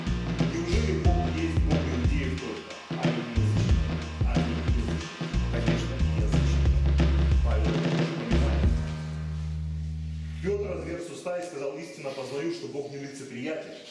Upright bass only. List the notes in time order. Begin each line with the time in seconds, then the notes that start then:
0.07 A#1
0.73 D#2
1.05 E2
3.37 G#2
3.55 B1
3.69 D#2
5.34 A#1
6.00 D#2
6.33 C#2
8.31 C#2
8.64 D#2